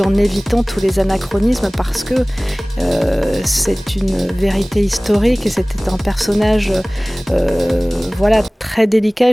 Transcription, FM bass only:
\new Staff \with { instrumentName = "FM bass" } { \clef bass \time 4/4 \key ees \mixolydian \tempo 4 = 141 r16 f,,16 f,,16 r8. f,,16 r8. f,,16 r8. bes,,16 r16 | r16 ees,,16 ees,,16 r8. g,,16 r8. f,,16 r8. f,,16 r16 | r16 f,,16 f,,16 r8. f,,16 r8. f,,16 r8. bes,,16 r16 | r16 ees,,16 ees,,16 r8. g,,16 r8. ees,,16 r8. f,,16 r16 |
r16 f,,16 f,,16 r8. f,,16 r8. f,,16 r8. bes,,16 r16 | }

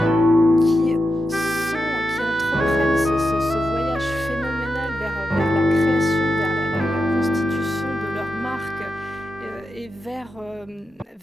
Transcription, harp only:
\new Staff \with { instrumentName = "Harp" } { \time 12/8 \key g \lydian \tempo 4. = 43 <a,, b cis' e' a'>2. <cis, ais cis' e' gis'>2. | <g,, a b e' g'>4. <g,, a b e' g'>1~ <g,, a b e' g'>8 | }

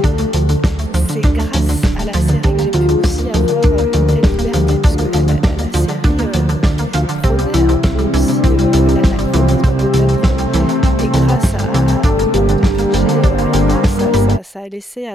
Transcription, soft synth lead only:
\new Staff \with { instrumentName = "Soft synth lead" } { \time 4/4 \key bes \lydian \tempo 4 = 100 a'4 r2. | g'8 f'4 bes'4. g'4 | f'4 r2. | g'8 e'4 d'8 e'4. f'8 |
r1 | a'8 g'4 c''4. bes'4 | }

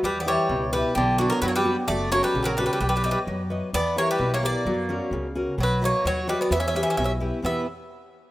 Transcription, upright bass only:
\new Staff \with { instrumentName = "Upright bass" } { \clef bass \time 2/4 \tempo 4 = 130 e,4 cis,4 | b,,4 fis,4 | fis,,4 ais,,4 | b,,4 fis,4 |
e,4 b,,4 | fis,4 cis,4 | b,,4 dis,4 | e,4 b,,4 |
e,8 r4. | }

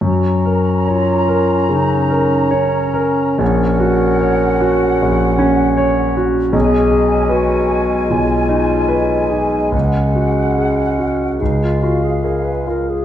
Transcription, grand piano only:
\new Staff \with { instrumentName = "Grand piano" } { \time 4/4 \key fis \major \tempo 4 = 73 fis,8 ais'8 cis''8 ais'8 cis8 ais'8 cis''8 ais'8 | ais,,8 fis'8 cis''8 fis'8 ais,,8 cis'8 cis''8 fis'8 | b,,8 gis'8 b'8 gis'8 b,,8 dis'8 b'8 gis'8 | cis,8 fis'8 gis'8 fis'8 cis,8 eis'8 gis'8 eis'8 | }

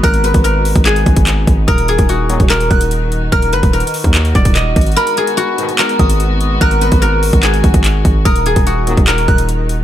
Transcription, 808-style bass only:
\new Staff \with { instrumentName = "808-style bass" } { \clef bass \time 4/4 \key ees \minor \tempo 4 = 146 aes,,8. aes,,4 aes,,8. aes,,4 aes,,8 | ees,,8. ees,,4 ees,,8. ees,,4. | ees,,8 ges,,16 ees,,8 r8 ees,8. ees,,4 aes,,8 | r2 r8 aes,,4. |
aes,,8. aes,,4 aes,,8. aes,,16 aes,,8. aes,,8 | ees,,8. ees,,4 ees,,8. ees,,4. | }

